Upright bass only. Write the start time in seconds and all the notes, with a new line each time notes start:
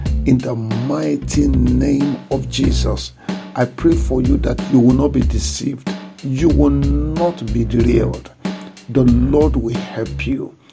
0.06 D2
1.22 B1
1.34 C#2
1.67 B1
2.31 A#1
2.64 B1
3.80 F#1
4.24 A1
4.89 C#2
5.21 D2
6.38 B1
6.50 C#2
6.82 B1
7.47 A#1
7.80 B1
8.96 F#1
9.41 A1
10.05 C#2